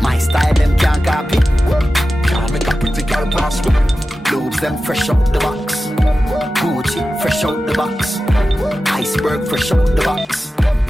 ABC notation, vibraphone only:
X:1
M:4/4
L:1/16
Q:1/4=117
K:G#dor
V:1 name="Vibraphone" clef=bass
z16 | z16 | G, D z G, A, z G, G, z G G, z G, D z G, | A, z G, G, z G G, z G, D z G, A, z G, G, |
z =G =G, z G, =D z G, =A, z G, G, z G G, z |]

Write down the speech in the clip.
My style, them can't copy. Can't make a pretty girl pass me. Lubes them fresh out the box. Gucci fresh out the box. Iceberg fresh out the box.